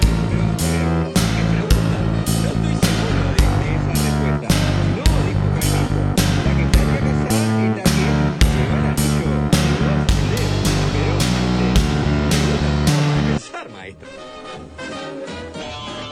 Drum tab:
RD |------|------|------|------|
HH |x-x-x-|x-x-x-|x-x-x-|x-x-x-|
SD |----o-|----o-|----o-|----o-|
BD |o-----|o-----|o-----|o-----|

RD |------|------|xxx-x-|x-x-x-|
HH |x-x-x-|x-x-x-|------|------|
SD |----o-|----o-|o-o-o-|o-o-o-|
BD |o-----|o-----|o-----|o-----|